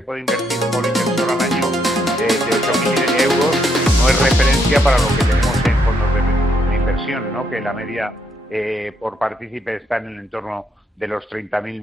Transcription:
0.28 analog synth pad A#2 F3 G#3 C#4, synth pluck A#4 C#5, supersaw synth C#5, synth arpeggio sound C#5, synth bell C#5 C#6, snare, closed hi-hat, riser, shaker
0.39 synth pluck F4, supersaw synth F4, closed hi-hat
0.50 synth pluck F4, supersaw synth F4, synth arpeggio sound A#4, open hi-hat, shaker
0.61 synth arpeggio sound G#4, synth pluck A#4 C#5, supersaw synth C#5, closed hi-hat, shaker
0.72 supersaw synth F4, synth pluck F4, synth arpeggio sound F4, closed hi-hat, shaker
0.84 synth pluck G#4 C5, supersaw synth C5, synth arpeggio sound C#5, closed hi-hat, shaker
0.95 supersaw synth F4, synth pluck F4, synth arpeggio sound A#4, synth bell C5 C6, snare, open hi-hat, mid tom, shaker
1.06 synth pluck F4 G#4, synth arpeggio sound G#4, supersaw synth G#4, closed hi-hat, mid tom, shaker
1.17 analog synth pad F2 F3 G#3 C4, supersaw synth F4, synth arpeggio sound F4, synth pluck F4, snare, closed hi-hat, shaker
1.29 supersaw synth F4, synth pluck F4, synth arpeggio sound F5, closed hi-hat, shaker
1.40 synth pluck F4 G#4, supersaw synth G#4, synth arpeggio sound C5, open hi-hat, mid tom, shaker
1.51 supersaw synth F4, synth pluck F4, synth arpeggio sound G#4, snare, closed hi-hat, shaker
1.62 synth arpeggio sound F4, synth pluck G4 A#4, supersaw synth A#4, synth bell C5 C6, closed hi-hat, shaker
1.73 supersaw synth F4, synth pluck F4, synth arpeggio sound F5, closed hi-hat, shaker
1.85 supersaw synth F4, synth pluck F4, synth arpeggio sound C5, snare, open hi-hat, shaker
1.96 supersaw synth F4, synth pluck F4, synth arpeggio sound G#4, closed hi-hat, mid tom, shaker
2.07 analog synth pad C#2 C#3 F4 G#4, synth pluck C#5 F5, supersaw synth F5, synth arpeggio sound F5, snare, closed hi-hat, shaker
2.18 supersaw synth G#4, synth pluck G#4, closed hi-hat
2.29 supersaw synth G#4, synth pluck G#4, synth arpeggio sound C#5, snare, open hi-hat, shaker
2.40 synth arpeggio sound G#4, synth pluck C#5 F5, supersaw synth F5, closed hi-hat, shaker
2.52 synth arpeggio sound F4, supersaw synth G#4, synth pluck G#4, snare, closed hi-hat, shaker
2.63 synth pluck C5 D#5, supersaw synth D#5, synth arpeggio sound F5, closed hi-hat, shaker
2.73 synth pluck G#4, supersaw synth G#4, synth arpeggio sound C#5, snare, open hi-hat, mid tom, shaker
2.85 synth pluck G#4 C5, synth arpeggio sound G#4, supersaw synth C5, closed hi-hat, mid tom, shaker
2.96 analog synth pad F2 C3 C5, synth pluck F4, synth arpeggio sound F4, supersaw synth F4, snare, closed hi-hat, shaker
3.08 synth pluck F4, supersaw synth F4, synth arpeggio sound F5, snare, closed hi-hat, shaker
3.19 synth pluck G#4 C5, supersaw synth C5, synth arpeggio sound C5, snare, open hi-hat, shaker
3.30 synth pluck F4, supersaw synth F4, synth arpeggio sound G#4, snare, closed hi-hat, shaker
3.41 synth arpeggio sound F4, synth pluck G#4 C5, supersaw synth C5, snare, closed hi-hat, mid tom, shaker
3.52 synth pluck F4, supersaw synth F4, synth arpeggio sound F5, snare, closed hi-hat, shaker
3.64 supersaw synth F4, synth pluck F4, synth arpeggio sound C5, snare, open hi-hat, shaker
3.75 supersaw synth F4, synth pluck F4, synth arpeggio sound G#4, snare, closed hi-hat
3.86 analog synth pad C#3 G#3 A#3, synth arpeggio sound C#5, kick, closed hi-hat, downlifter, shaker
3.97 closed hi-hat
4.08 fm bass A#1, synth arpeggio sound A#4, open hi-hat, shaker
4.20 fm bass A#1, synth arpeggio sound G#4, closed hi-hat, shaker
4.30 synth arpeggio sound F4, kick, closed hi-hat, shaker
4.42 synth arpeggio sound C#5, closed hi-hat, shaker
4.53 fm bass A#1, synth arpeggio sound A#4, open hi-hat, shaker
4.64 fm bass A#1, synth arpeggio sound G#4, closed hi-hat, shaker
4.76 analog synth pad F3 C4, synth arpeggio sound F4, kick, closed hi-hat, shaker
4.87 synth arpeggio sound F5, closed hi-hat, shaker
4.98 fm bass F1, synth arpeggio sound C5, open hi-hat, shaker
5.09 fm bass F1, synth arpeggio sound G#4, closed hi-hat, shaker
5.20 synth arpeggio sound F4, kick, closed hi-hat, shaker
5.32 fm bass F2, synth arpeggio sound F5, closed hi-hat
5.43 fm bass F1, synth arpeggio sound C5, open hi-hat, shaker
5.54 fm bass F1, synth arpeggio sound G#4, closed hi-hat, shaker
5.65 fm bass F1, analog synth pad F3 G#3 C4, synth arpeggio sound F4, kick

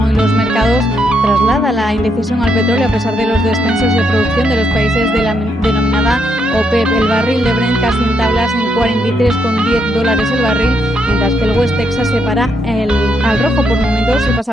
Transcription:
Already playing: upright bass C#2
0.00 clean electric guitar C#3 G#3
0.15 upright bass G#1, clean electric guitar C#3 G#3
0.19 lead electric guitar A4
0.45 clean electric guitar C#3 G#3, muted upright bass stroke
0.50 lead electric guitar C#5
0.61 upright bass B1, clean electric guitar C#3 A#3
0.65 lead electric guitar E5
0.80 lead electric guitar A5
0.91 clean electric guitar C#3 G#3
0.98 lead electric guitar B5
1.06 upright bass C#2, clean electric guitar C#3 G#3
1.11 lead electric guitar C#6
1.27 lead electric guitar C#6
1.37 clean electric guitar C#3 G#3
1.52 upright bass D#2, clean electric guitar C#3 A#3
1.81 clean electric guitar C#3 G#3
1.96 upright bass F2, clean electric guitar C#3 G#3
2.27 clean electric guitar C#3 G#3
2.43 upright bass F#2, clean electric guitar C#3 A#3
2.47 lead electric guitar E5
2.72 clean electric guitar C#3 G#3
2.78 lead electric guitar A5
2.87 upright bass G#2, clean electric guitar C#3 G#3
2.93 lead electric guitar A5
3.17 clean electric guitar C#3 G#3, muted upright bass stroke
3.33 upright bass F2, clean electric guitar C#3 A#3
3.53 lead electric guitar E5
3.62 clean electric guitar C#3 G#3
3.69 lead electric guitar F#5
3.78 clean electric guitar F#2 C#3, upright bass F#2
3.98 lead electric guitar C#5
4.08 clean electric guitar F#2 C#3
4.24 upright bass D#2, clean electric guitar F#2 D#3
4.45 lead electric guitar E5
4.54 clean electric guitar F#2 C#3
4.69 upright bass C#2, clean electric guitar F#2 C#3
5.00 clean electric guitar F#2 C#3, muted upright bass stroke
5.16 upright bass E2, clean electric guitar F#2 D#3
5.46 clean electric guitar F#2 C#3
5.62 upright bass C#2, clean electric guitar F#2 C#3, lead electric guitar A4
5.91 clean electric guitar F#2 C#3, lead electric guitar A#4
6.07 upright bass D#2, clean electric guitar F#2 D#3, lead electric guitar C5
6.37 clean electric guitar F#2 C#3, lead electric guitar C#5
6.53 upright bass E2, clean electric guitar F#2 C#3
6.83 clean electric guitar F#2 C#3, lead electric guitar C5
6.98 upright bass F#2, clean electric guitar F#2 D#3, lead electric guitar A#4
7.27 clean electric guitar F#2 C#3
7.43 upright bass B1, clean electric guitar B2 F#3, lead electric guitar B4
7.73 clean electric guitar B2 F#3, lead electric guitar B4
7.88 upright bass C#2, clean electric guitar B2 G#3, lead electric guitar G#4 A4
8.20 clean electric guitar B2 F#3, lead electric guitar B4
8.34 upright bass D#2, clean electric guitar B2 F#3
8.64 clean electric guitar B2 F#3
8.81 upright bass G#2, clean electric guitar B2 G#3
9.09 clean electric guitar B2 F#3
9.26 clean electric guitar F#2 C#3, upright bass F#2
9.30 lead electric guitar A4
9.55 clean electric guitar F#2 C#3, lead electric guitar A#4
9.71 upright bass E2, clean electric guitar F#2 D#3
10.01 clean electric guitar F#2 C#3, lead electric guitar C5
10.17 upright bass C#2, clean electric guitar F#2 C#3, lead electric guitar C#5
10.47 clean electric guitar F#2 C#3, lead electric guitar A#4
10.62 upright bass B1, clean electric guitar F#2 D#3
10.92 clean electric guitar F#2 C#3
10.96 lead electric guitar A#4
11.08 upright bass A#1, clean electric guitar F#2 C#3
11.38 clean electric guitar F#2 C#3
11.53 upright bass F#1, clean electric guitar F#2 D#3
11.83 clean electric guitar F#2 C#3
11.98 upright bass G#1, clean electric guitar F#2 C#3
12.27 clean electric guitar F#2 C#3
12.43 upright bass A#1, clean electric guitar F#2 D#3
12.73 clean electric guitar F#2 C#3
12.89 upright bass C#2, clean electric guitar C#3 G#3, lead electric guitar B4
13.18 clean electric guitar C#3 G#3, lead electric guitar C#5
13.34 upright bass B1, clean electric guitar C#3 A#3
13.63 clean electric guitar C#3 G#3, lead electric guitar E5
13.80 upright bass A#1, clean electric guitar C#3 G#3, lead electric guitar F5
14.10 clean electric guitar C#3 G#3, lead electric guitar C#5
14.25 upright bass B1, clean electric guitar C#3 A#3

